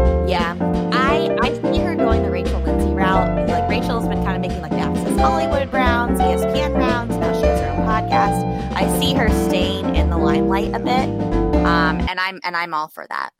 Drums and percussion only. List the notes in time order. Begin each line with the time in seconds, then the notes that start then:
0.05 brush sweep, snare
0.39 kick, snare, hi-hat pedal
0.73 kick, snare
1.08 brush sweep, kick, snare
1.42 kick, snare, hi-hat pedal
1.64 snare
1.76 kick, snare
2.11 brush sweep, kick, snare
2.45 kick, snare, hi-hat pedal
2.67 snare
2.79 kick, snare
3.13 brush sweep, kick, snare
3.47 kick, snare, hi-hat pedal
3.68 snare
3.81 kick, snare
4.15 brush sweep, kick, snare
4.49 kick, snare, hi-hat pedal
4.71 snare
4.83 mid tom
4.94 snare
5.06 snare
5.17 brush sweep, kick, snare, crash
5.51 kick, snare, hi-hat pedal
5.73 snare
5.86 kick, snare
6.07 kick
6.19 brush sweep, kick, snare
6.54 kick, snare
6.87 kick, snare, hi-hat pedal
7.10 snare
7.22 brush sweep, kick, snare
7.43 kick, ride
7.56 hi-hat pedal
7.91 kick, snare
8.25 brush sweep, kick, snare
8.59 snare
8.70 snare
8.82 snare
8.93 snare, hi-hat pedal
9.05 floor tom
9.16 floor tom
9.27 brush sweep, kick, snare, crash
9.61 kick, snare, hi-hat pedal
9.83 snare
9.95 kick, snare
10.29 brush sweep, kick, snare
10.63 kick, snare
10.97 kick, snare, hi-hat pedal
11.19 snare
11.31 brush sweep, kick, snare
11.53 kick, ride
11.66 hi-hat pedal
11.88 snare
12.00 kick, snare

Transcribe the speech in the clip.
Yeah. You know? I I see her going the Rachel Lindsay route. Like Rachel's been kind of making like the Access Hollywood rounds, ESPN rounds. Now she has her own podcast. I see her staying in the limelight yeah. a bit. Mm-hmm. Um and I'm and I'm all for that.